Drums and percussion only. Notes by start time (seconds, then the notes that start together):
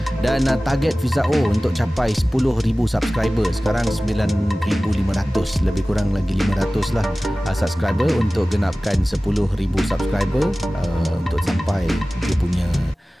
0.06 closed hi-hat, low woodblock
0.27 closed hi-hat
0.39 closed hi-hat
0.41 closed hi-hat
0.45 closed hi-hat
0.49 closed hi-hat
0.70 closed hi-hat
0.91 closed hi-hat
1.12 low woodblock
1.24 low woodblock
1.33 snare, closed hi-hat
1.45 low woodblock
1.54 closed hi-hat
1.75 closed hi-hat
1.97 closed hi-hat
2.08 closed hi-hat
2.11 closed hi-hat
2.15 kick, closed hi-hat
2.18 closed hi-hat
2.39 closed hi-hat
2.60 closed hi-hat
3.02 snare, closed hi-hat
3.14 low woodblock
3.24 closed hi-hat
3.45 closed hi-hat, low woodblock
3.66 closed hi-hat
3.78 closed hi-hat
3.80 closed hi-hat
3.84 closed hi-hat
3.87 closed hi-hat
4.08 closed hi-hat
4.29 closed hi-hat
4.50 closed hi-hat, low woodblock
4.62 low woodblock
4.71 snare, closed hi-hat
4.83 low woodblock
4.93 closed hi-hat
5.14 closed hi-hat
5.35 closed hi-hat
5.47 closed hi-hat
5.49 closed hi-hat
5.53 closed hi-hat
5.56 kick, closed hi-hat
5.77 closed hi-hat
5.98 closed hi-hat
6.40 snare, closed hi-hat
6.52 low woodblock
6.61 closed hi-hat
6.83 closed hi-hat, low woodblock
7.04 closed hi-hat
7.16 closed hi-hat
7.18 closed hi-hat
7.22 closed hi-hat
7.25 closed hi-hat
7.46 closed hi-hat
7.67 closed hi-hat
7.88 low woodblock
8.00 low woodblock
8.09 snare, closed hi-hat
8.21 low woodblock
8.30 closed hi-hat
8.52 closed hi-hat
8.73 closed hi-hat
8.84 closed hi-hat
8.87 closed hi-hat
8.91 kick, closed hi-hat
8.94 closed hi-hat
9.15 closed hi-hat
9.36 closed hi-hat
9.78 snare, closed hi-hat
9.90 low woodblock
9.99 closed hi-hat
10.21 closed hi-hat, low woodblock
10.42 closed hi-hat
10.54 closed hi-hat
10.56 closed hi-hat
10.60 closed hi-hat
10.63 closed hi-hat
10.84 closed hi-hat
11.05 closed hi-hat
11.26 kick, low woodblock
11.38 low woodblock
11.48 snare, closed hi-hat
11.59 low woodblock
11.68 closed hi-hat
11.90 snare, closed hi-hat
12.01 low woodblock
12.11 closed hi-hat
12.23 snare, closed hi-hat
12.25 closed hi-hat
12.29 closed hi-hat
12.32 kick, closed hi-hat
12.53 closed hi-hat
12.74 closed hi-hat, high conga